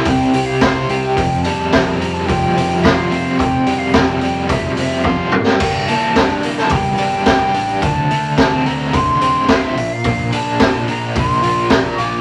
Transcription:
Already playing: C3 E4 G4 C5
0.05 C2 C4 G5, kick, open hi-hat
0.33 C2 G4, open hi-hat
0.46 F5
0.61 C5 F5, kick, snare, open hi-hat
0.89 C2 G4, open hi-hat
1.01 G5
1.16 F1 F2, kick, open hi-hat
1.42 G3 A5, open hi-hat
1.73 F2 C4, kick, snare, open hi-hat
1.99 G3 A#5, open hi-hat
2.13 A5
2.26 F1 F3 G5, kick, open hi-hat
2.54 F1 C4, open hi-hat
2.81 F4 F5, kick, open hi-hat
2.85 snare
3.10 F1 C4, open hi-hat
3.38 F1 F2 G5, kick, open hi-hat
3.66 G3, open hi-hat
3.79 F5
3.93 F2 C4 G5, kick, snare, open hi-hat
4.21 G3, open hi-hat
4.49 F1 F3 E5, kick, open hi-hat
4.76 F1 C4 E5, open hi-hat
5.03 F4 F5, kick, high tom
5.32 G1 G2, mid tom
5.45 G5, snare
5.60 G1 G2, kick, open hi-hat, crash
5.88 A#3 A5, open hi-hat
6.16 G2 D4, kick, snare, open hi-hat
6.43 A#3, open hi-hat
6.57 A5, snare
6.69 G1 G3 G5, kick, open hi-hat
6.98 G1 D4, open hi-hat
7.26 G4, kick, snare, open hi-hat
7.53 A1 D4, open hi-hat
7.81 D1 D2 A5, kick, open hi-hat
8.11 A3, open hi-hat
8.38 D2 C4 A5, kick, snare, open hi-hat
8.66 A3 A#5, open hi-hat
8.93 D1 D3 C6, kick, open hi-hat
9.20 D1 C4, open hi-hat
9.48 F4 E5, kick, snare, open hi-hat
9.57 F5
9.64 E5
9.75 A#1 A#2, open hi-hat
9.93 F5
10.04 A#1 A#2, kick, open hi-hat
10.32 D4 A5, open hi-hat
10.60 A#2 F4, kick, snare, open hi-hat
10.88 D4 A#5, open hi-hat
11.16 A#1 A#3 C6, kick, open hi-hat
11.42 A#1 F4, open hi-hat
11.70 A#4, kick, snare, open hi-hat
11.94 A#1 D6, open hi-hat
11.99 F4

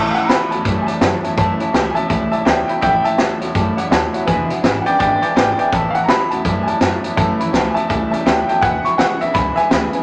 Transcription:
Already playing: A1 A2 E3 A3 C#4 E4
0.11 F5 F#5
0.15 A2 E3 A3 C#4 E4 C#5 E5 A5, muted upright bass stroke, closed hi-hat
0.24 A#5
0.28 E2 A2 E3 F#3 A3 C#4 E4 C#5 A5 B5, snare, closed hi-hat
0.51 E2 A2 F#3 A3 C#4 E4 C#5 E5 A5 B5, closed hi-hat
0.65 F#2 A2 E3 G3 A3 C#4 E4 C#5 E5 A5, kick, closed hi-hat
0.82 G#5
0.87 A2 G3 A3 C#4 E4 C#5 E5 A5, muted upright bass stroke, closed hi-hat
1.00 F#2 A2 E3 F#3 A3 C#4 E4 C#5 E5 A5, snare, closed hi-hat
1.23 A2 F#3 A3 C#4 E4 C#5 E5 A5, muted upright bass stroke, closed hi-hat
1.37 F#2 A2 E3 A3 C#4 E4 C#5 E5 A5, kick, closed hi-hat
1.59 A2 E3 A3 C#4 E4 C#5 E5 A5, muted upright bass stroke, closed hi-hat
1.73 C#2 A2 E3 F#3 A3 C#4 E4 C#5 E5, snare, closed hi-hat
1.91 G#5
1.95 A2 F#3 A3 C#4 E4 C#5 E5 A5, muted upright bass stroke, closed hi-hat
2.08 C#2 A2 E3 G3 A3 C#4 E4 C#5 E5 A5, kick, closed hi-hat
2.31 A2 G3 A3 C#4 E4 C#5 E5 A5, muted upright bass stroke, closed hi-hat
2.45 D2 A2 E3 F#3 A3 C#4 E4 C#5 E5 G5 A5, snare, closed hi-hat
2.68 A2 F#3 A3 C#4 E4 C#5 E5 G5 B5, muted upright bass stroke, closed hi-hat
2.81 A1 A2 E3 A3 C#4 E4 C#5 E5 F#5 G5, kick, closed hi-hat
3.04 A2 E3 A3 C#4 E4 C#5 E5 A5, muted upright bass stroke, closed hi-hat
3.18 E2 A2 E3 F#3 A3 C#4 E4 C#5 E5 A5, snare, closed hi-hat
3.40 E2 A2 F#3 A3 C#4 E4 C#5 E5 F#5, closed hi-hat
3.55 F#2 A2 E3 G3 A3 C#4 E4 C#5 E5 A5, kick, closed hi-hat
3.76 A2 G3 A3 C#4 E4 C#5 E5 F#5, muted upright bass stroke, closed hi-hat
3.91 D#2 A2 E3 F#3 A3 C#4 E4 C#5 E5 A5, snare, closed hi-hat
4.13 A2 F#3 A3 C#4 E4 C#5 E5 F#5, muted upright bass stroke, closed hi-hat
4.26 E1 E2 B2 E3 G#3 D4 E4 B4 E5 G#5, kick, closed hi-hat
4.49 E2 B2 E3 G#3 D4 E4 B4 E5 F#5, muted upright bass stroke, closed hi-hat
4.63 G#1 E2 C#3 E3 G#3 D4 E4 B4 E5 G#5, snare, closed hi-hat
4.82 F#5, muted upright bass stroke
4.86 E2 C#3 E3 G#3 D4 E4 B4 D5 E5 G5 G#5, closed hi-hat
4.99 G#1 E2 B2 D3 E3 G#3 D4 E4 B4 D5 E5 G5 G#5, kick, closed hi-hat
5.22 E2 D3 E3 G#3 D4 E4 B4 D5 E5 G5 G#5, muted upright bass stroke, closed hi-hat
5.36 G#1 E2 C#3 G#3 D4 E4 B4 D5 E5 G5 G#5, snare, closed hi-hat
5.58 E2 C#3 E3 G#3 D4 E4 B4 D5 E5 G5 G#5, muted upright bass stroke, closed hi-hat
5.72 A1 A2 E3 A3 C#4 E4 C#5 E5 A5, kick, closed hi-hat
5.90 F5
5.94 A2 E3 A3 C#4 E4 C#5 E5 F#5 A5, muted upright bass stroke, closed hi-hat
6.04 A#5
6.08 E2 A2 E3 F#3 A3 C#4 E4 C#5 E5 A5 B5, snare, closed hi-hat
6.30 E2 A2 F#3 A3 C#4 E4 C#5 E5 F#5 A5, closed hi-hat
6.44 F#2 A2 E3 G3 A3 C#4 E4 C#5 E5 A5, kick, closed hi-hat
6.63 E4 G#5
6.67 A2 G3 A3 C#4 C#5 E5 A5, muted upright bass stroke, closed hi-hat
6.80 F#2 A2 E3 F#3 A3 C#4 E4 C#5 E5 A5, snare, closed hi-hat
7.03 A2 F#3 A3 C#4 E4 C#5 E5 A5, muted upright bass stroke, closed hi-hat
7.16 F#2 A2 E3 A3 C#4 E4 C#5 E5 A5, kick, closed hi-hat
7.38 A2 E3 A3 C#4 E4 C#5 E5 B5, muted upright bass stroke, closed hi-hat
7.52 C#2 A2 E3 F#3 A3 C#4 E4 C#5 E5 A5, snare, closed hi-hat
7.70 E5 G#5
7.74 A2 F#3 A3 C#4 E4 C#5 E5 A5, muted upright bass stroke, closed hi-hat
7.88 C#2 A2 E3 G3 A3 C#4 E4 C#5 E5 G#5 A5, kick, closed hi-hat
8.11 A2 G3 A3 C#4 E4 C#5 E5 A5, muted upright bass stroke, closed hi-hat
8.25 D2 A2 E3 F#3 A3 C#4 E4 C#5 E5 G5 A5, snare, closed hi-hat
8.48 A2 F#3 A3 C#4 E4 C#5 E5 G5 A5, muted upright bass stroke, closed hi-hat
8.61 E1 E2 B2 E3 G#3 D4 E4 B4 E5 F#5 G#5, kick, closed hi-hat
8.84 E2 B2 E3 G#3 D4 E4 B4 E5 B5 C#6, muted upright bass stroke, closed hi-hat
8.98 B1 E2 C#3 E3 G#3 D4 E4 B4 F#5 G#5, snare, closed hi-hat
9.21 B1 E2 C#3 E3 G#3 D4 E4 B4 E5 F#5, closed hi-hat
9.34 C#2 E2 B2 D3 E3 G#3 D4 E4 B4 E5 G#5 B5, kick, closed hi-hat
9.56 E2 D3 E3 G#3 D4 E4 B4 E5 G#5, muted upright bass stroke, closed hi-hat
9.70 D2 E2 C#3 E3 G#3 D4 E4 B4 E5 B5, snare, closed hi-hat
9.93 E2 C#3 E3 G#3 D4 E4 B4 E5 G#5, closed hi-hat

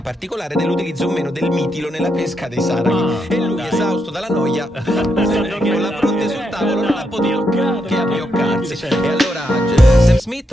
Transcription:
0.55 F3 C4 C#4 A#4
0.99 F3 C4 C#4 A#4
1.41 F3 C4 C#4 A#4
1.99 F3 C4 C#4 A#4
2.57 F3 C4 C#4 A#4
2.86 F#3 A#3 D#4 A#4
3.30 F#3 A#3 D#4 A#4
3.72 F#3 A#3 D#4 A#4
4.29 F#3 A#3 D#4 A#4
4.87 F#3 A#3 D#4 A#4
5.16 G#3 C4 D#4 A#4
5.60 G#3 C4 D#4 A#4
6.02 G#3 C4 D#4 A#4, finger snap, snare
6.60 G#3 C4 D#4 A#4
6.89 finger snap, snare
7.18 G#3 C4 D#4 A#4
7.47 F#3 A#3 C#4 A#4
7.91 F#3 A#3 C#4 A#4
8.33 F#3 A#3 C#4 A#4
8.91 F#3 A#3 C#4 A#4, snare
9.20 finger snap, snare
9.49 F#3 A#3 C#4 A#4
9.77 A#1 F3 C4 C#4 A#4 C5, kick, closed hi-hat, crash
10.07 closed hi-hat

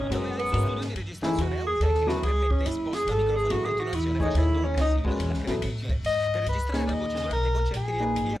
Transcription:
0.00 C#4
0.10 F#2 G#3 B3 C#4 F#4 A#4, hi-hat pedal, ride
0.38 B3, ride
0.53 G#2 G#3 C#4 F#4 A#4, ride
0.81 snare
0.95 F#2, ride
1.22 E3 A3 D#4 E4 G#4, snare
1.38 E2 F#4, hi-hat pedal, ride
1.67 G#4
1.80 D#2 A4, ride
1.95 snare
2.07 F#3 B3 E4 F#4 B4, snare
2.22 C#2 G#4, ride
2.51 C#4, kick
2.64 F#1 E4, hi-hat pedal, ride
2.93 G#4, snare, ride
3.07 G#1 A4, ride
3.36 G#4
3.49 A1 F#3 B3 E4 F#4 A4, ride
3.66 G#4
3.80 F#4
3.92 E2 E4, hi-hat pedal, ride
4.19 A3 D#4 G#4 C#5, kick
4.34 D#2 E4, ride
4.64 C#4
4.76 C#2, snare, ride
4.81 D#4
5.04 G#3 C#4 F#4 B4, kick
5.19 E2, hi-hat pedal, ride
5.33 C#2, snare
5.47 A1 F#3 B3 E4 A4, snare, ride
5.61 A2, hi-hat pedal, ride
5.89 kick, ride
6.03 G#2 D#5, ride
6.45 C#2 B4, hi-hat pedal, ride
6.73 A#2 D#4 G#4 B4 C#5, snare, ride
6.86 D#2 D5, ride
6.92 D#5
7.16 snare
7.30 B1 A#4, ride
7.72 A#1, hi-hat pedal, ride
7.77 G#4
8.00 A#2 D#4 G#4 B4
8.14 G#1, hi-hat pedal, ride

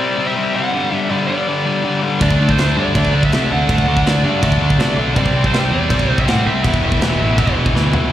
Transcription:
Already playing: D5
0.00 C3 G3 C4
0.17 C3 G3 C4
0.27 E5
0.35 C3 G3 C4
0.54 C3 G3 C4 F#5
0.73 G2 D3 G3
0.91 G2 D3 G3
1.10 G2 D3 G3 D5
1.28 G2 D3 G3 D5
1.47 G2 D3 G3
1.66 G2 D3 G3
1.83 G2 D3 G3
2.03 G2 D3 G3
2.21 D2 D3 A3 D4 D5, kick, crash
2.30 kick
2.39 D2 D3 A3 D4
2.49 C5, kick
2.58 D2 D3 A3 D4, snare, crash
2.77 G2 D3 A3 D4 D5
2.95 D2 D3 A3 D4, kick, crash
3.05 kick
3.14 D2 D3 A3 D4
3.23 E5, kick
3.32 C3 D3 A3 D4, snare, crash
3.51 D2 D3 A3 D4 F#5
3.69 D2 D3 A3 D4, kick, crash
3.78 kick
3.87 D2 D3 A3 D4
3.97 kick
4.06 D2 D3 A3 D4 D5, snare, crash
4.24 G2 D3 A3 D4
4.41 D2 D3 A3 D4 D5, kick, crash
4.52 kick
4.60 D2 D3 A3 D4
4.70 kick
4.78 C3 D3 A3 D4, snare, crash
4.97 B1 D3 A3 D4
5.15 C2 C3 G3 C4 D5, kick, crash
5.26 kick
5.34 C2 C3 G3 C4
5.44 C5, kick
5.52 C2 C3 G3 C4, snare, crash
5.70 E2 C3 G3 C4 D5
5.89 C2 C3 G3 C4, kick, crash
5.99 kick
6.08 C2 C3 G3 C4
6.18 E5, kick
6.26 A2 C3 G3 C4 F#5, snare, crash
6.45 C2 C3 G3 C4 E5
6.64 E1 E2 B2 E3, kick, crash
6.74 kick
6.83 E1 E2 B2 E3
6.92 kick
7.01 E1 E2 B2 E3, snare, crash
7.19 A1 E2 B2 E3
7.37 E1 E2 B2 E3, kick, crash
7.47 kick
7.55 E1 E2 B2 E3
7.66 kick
7.74 D2 E2 B2 E3, snare
7.93 C2 E2 B2 E3, floor tom

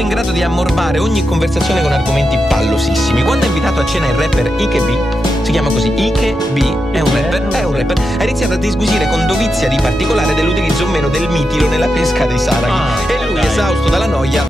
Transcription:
Already playing: G#1 G#2 D#3 F#3 B3 D#4 F#4 G#4 B4 F#5 G#5 D#6
0.23 B1, closed hi-hat
0.47 F#3 B3 D#4 G#4
0.68 C#2 G#2 C#3 G#3 B3 C#4 E4 G#4 B4 C#6, kick, closed hi-hat
1.14 G#3 B3 E4 G#4, closed hi-hat
1.59 C#3 G#3 B3 E4 G#4 F#5, snare, closed hi-hat, tambourine
2.05 B1 G#3 B3 E4 G#4 E5, closed hi-hat
2.28 B3 E4 G#4
2.50 C#2 C#4 E4 B4 D#6, kick, closed hi-hat
2.74 B3 E4 G#4
2.89 E5
2.95 G#3 B3 C#4 E4 G#4 B4 D#5, closed hi-hat
3.41 C#3 G#3 B3 E4 G#4 C#5, snare, closed hi-hat, tambourine
3.87 G#1, closed hi-hat
4.10 B3 E4 G#4
4.32 A1 A3 C#4 E4 G#4 A4 B4 C#5 G#5 C#6, kick, closed hi-hat
4.78 A3 C#4 E4 G#4, closed hi-hat
5.23 A3 C#4 E4 A4, snare, closed hi-hat, tambourine
5.68 G#1 A3 C#4 E4 G#4, closed hi-hat
5.93 C#4 E4
6.14 C#4 E4 A4 F#5, kick, closed hi-hat
6.37 C#4 E4 G#4, snare
6.59 A1 A3 C#4 E4 A4 B4, kick, closed hi-hat
7.05 A3 C#4 E4 G#4, snare, closed hi-hat, tambourine
7.51 F#1, closed hi-hat
7.74 C#4 E4 G#4
7.96 G#1 G#2 E3 G#3 B3 D#4 E4 G#4 B4 G#5 D#6, kick, closed hi-hat
8.42 G#3 B3 D#4 G#4, closed hi-hat
8.87 G#2 E3 G#3 B3 D#4 G#4 F#5, snare, closed hi-hat, tambourine
9.32 F#1 G#3 B3 D#4 G#4 E5, closed hi-hat
9.56 G#3 B3 D#4 G#4
9.78 G#1 D#4 E4 G#4 D#5, kick, closed hi-hat
10.01 G#3 B3 D#4 G#4, snare
10.23 G#3 B3 D#4 E4 G#4, closed hi-hat
10.69 G#2 E3 G#3 B3 D#4 G#4 C#5, snare, closed hi-hat, tambourine
11.14 F#1 B4, closed hi-hat
11.37 G#3 B3 D#4 G#4
11.59 G#1 G#2 D#3 F#3 B3 D#4 F#4 G#4 B4 F#5, kick, closed hi-hat
12.06 F#3 B3 D#4 G#4, closed hi-hat
12.51 G#2 D#3 F#3 B3 D#4 G#4 C#5, snare, closed hi-hat, tambourine
12.96 F#1 F#3 B3 D#4 G#4, closed hi-hat
13.19 F#3 B3 D#4 G#4 D#5
13.42 C#2 G#2 C#3 G#3 B3 C#4 E4 G#4 B4 C#5 E5 C#6, kick, closed hi-hat
13.65 B3 E4 G#4
13.87 G#3 B3 C#4 E4 G#4 B4, kick, closed hi-hat
14.33 C#3 G#3 B3 E4 G#4, snare, tambourine

